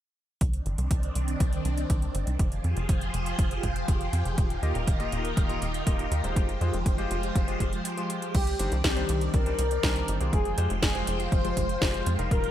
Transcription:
0.41 analog synth bass C2, string machine D#3 C4 D4, kick, closed hi-hat
0.53 closed hi-hat
0.66 analog synth bass G1, closed hi-hat
0.78 analog synth bass C2, closed hi-hat
0.91 analog synth bass C2, kick, closed hi-hat
1.03 closed hi-hat
1.15 analog synth bass C2, closed hi-hat
1.28 closed hi-hat
1.40 analog synth bass C2, kick, closed hi-hat
1.53 closed hi-hat
1.65 analog synth bass C2, closed hi-hat
1.78 closed hi-hat
1.90 analog synth bass C2, kick, closed hi-hat
2.02 closed hi-hat
2.15 analog synth bass G1, closed hi-hat
2.27 analog synth bass C2, closed hi-hat
2.39 analog synth bass F1, string machine F3 F4 G4 G#4 C5, kick, closed hi-hat
2.52 closed hi-hat
2.64 analog synth bass F2, closed hi-hat
2.77 analog synth bass F1, closed hi-hat
2.89 analog synth bass F1, kick, closed hi-hat
3.01 closed hi-hat
3.14 analog synth bass F1, closed hi-hat
3.26 closed hi-hat
3.39 analog synth bass F1, kick, closed hi-hat
3.51 closed hi-hat
3.63 analog synth bass F1, kick, closed hi-hat
3.76 closed hi-hat
3.88 analog synth bass F1, kick, closed hi-hat
4.01 closed hi-hat
4.13 analog synth bass F2, closed hi-hat
4.25 analog synth bass F1, closed hi-hat
4.38 analog synth bass D#1, string machine D#3 D#4 F4 A#4, kick, closed hi-hat
4.50 closed hi-hat
4.63 analog synth bass D#2, electric grand piano A#3 F4 G4 D#5, closed hi-hat
4.75 analog synth bass D#1, closed hi-hat
4.87 analog synth bass D#1, kick, closed hi-hat
5.00 electric grand piano A#3 F4 G4 D#5, closed hi-hat
5.12 analog synth bass D#1, closed hi-hat
5.25 closed hi-hat
5.37 analog synth bass D#1, kick, closed hi-hat
5.49 electric grand piano A#3 F4 G4 D#5, closed hi-hat
5.62 analog synth bass D#1, closed hi-hat
5.74 closed hi-hat
5.87 analog synth bass D#1, electric grand piano A#3 F4 G4 D#5, kick, closed hi-hat
5.99 closed hi-hat
6.11 analog synth bass D#2, closed hi-hat
6.24 analog synth bass D#1, electric grand piano G#3 F4 G4 C5, closed hi-hat
6.36 analog synth bass F1, string machine F3 G#3 F4 C5, kick, closed hi-hat
6.49 closed hi-hat
6.61 analog synth bass F2, electric grand piano G#3 F4 G4 C5, closed hi-hat
6.74 analog synth bass F1, closed hi-hat
6.86 analog synth bass F1, kick, closed hi-hat
6.98 electric grand piano G#3 F4 G4 C5, closed hi-hat
7.11 analog synth bass F1, closed hi-hat
7.23 closed hi-hat
7.35 analog synth bass F1, kick, closed hi-hat
7.48 electric grand piano G#3 F4 G4 C5, closed hi-hat
7.60 analog synth bass F1, kick, closed hi-hat
7.73 closed hi-hat
7.85 closed hi-hat
7.97 electric grand piano G#3 F4 G4 C5, closed hi-hat
8.10 closed hi-hat
8.22 closed hi-hat
8.34 analog synth bass C2, string machine D#3 C4 D5, analog polysynth G4, kick, closed hi-hat, crash
8.47 closed hi-hat
8.59 analog synth bass G1, electric grand piano G3 D4 D#4 C5, closed hi-hat
8.72 analog synth bass C2, closed hi-hat
8.84 analog synth bass C2, analog polysynth G4, kick, snare, closed hi-hat
8.96 electric grand piano G3 D4 D#4 C5, closed hi-hat
9.09 analog synth bass C2, closed hi-hat
9.21 closed hi-hat
9.34 analog synth bass C2, analog polysynth A#4, kick, closed hi-hat
9.46 electric grand piano G3 D4 D#4 C5, closed hi-hat
9.59 analog synth bass C2, closed hi-hat
9.71 closed hi-hat
9.83 analog synth bass C2, electric grand piano G3 D4 D#4 C5, kick, snare, closed hi-hat
9.96 closed hi-hat
10.08 analog synth bass G1, closed hi-hat
10.20 analog synth bass C2, electric grand piano G#3 F4 G4 C5, closed hi-hat
10.33 analog synth bass F1, string machine F3 G#3 F4 C5 G5, analog polysynth G#4, kick, closed hi-hat
10.45 closed hi-hat
10.58 analog synth bass F2, electric grand piano G#3 F4 G4 C5, closed hi-hat
10.70 analog synth bass F1, closed hi-hat
10.83 analog synth bass F1, analog polysynth G#4, kick, snare, closed hi-hat
10.95 electric grand piano G#3 F4 G4 C5, closed hi-hat
11.07 analog synth bass F1, closed hi-hat
11.20 closed hi-hat
11.32 analog synth bass F1, analog polysynth C5, kick, closed hi-hat
11.44 electric grand piano G#3 F4 G4 C5, closed hi-hat
11.57 analog synth bass F1, kick, closed hi-hat
11.69 closed hi-hat
11.81 analog synth bass F1, electric grand piano G#3 F4 G4 C5, kick, snare, closed hi-hat
11.94 closed hi-hat
12.06 analog synth bass F2, closed hi-hat
12.19 analog synth bass F1, electric grand piano G3 D#4 F4 A#4, closed hi-hat
12.31 analog synth bass D#1, string machine D#3 D#4 G4 A#4, analog polysynth A#4, kick, closed hi-hat
12.44 closed hi-hat

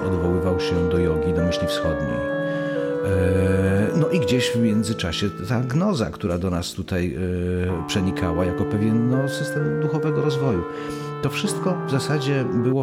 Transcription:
Already playing: harp D4 F4
0.00 harp G1 G2, clarinet A#4
0.22 harp D3
0.46 harp G3
0.68 harp D4
0.92 harp F4
1.15 harp G4
1.38 harp F4, clarinet D5
1.62 harp D4
1.84 harp G#2, clarinet C#5
2.07 harp D3
2.30 harp E3
2.53 harp D4
2.75 harp E4, clarinet B4
2.99 harp D4
3.22 harp E4
3.45 harp D4
3.64 harp A1 A2 E3 C#4
3.69 harp E4, clarinet B4
4.70 clarinet A4
7.69 harp D2, clarinet A4
7.93 harp A2
8.17 harp D3
8.42 harp D4
8.66 harp F4
8.89 harp D4
9.13 harp F4, clarinet C5
9.36 harp D4
9.59 harp F4, clarinet A#4
9.84 harp D4
10.07 harp D3
10.30 harp A2
10.52 harp D3, clarinet A4
10.76 harp A2
10.99 harp D3
11.22 harp A2
11.44 harp E1 E2, clarinet G4
11.69 harp E3
11.92 harp G3
12.15 harp C#4
12.38 harp E4, clarinet F#4
12.62 harp C#4

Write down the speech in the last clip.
odwoływał się do jogi, do myśli wschodniej. E, no i gdzieś w międzyczasie ta gnoza, która do nas tutaj przenikała jako pewien no, system duchowego rozwoju. To wszystko w zasadzie było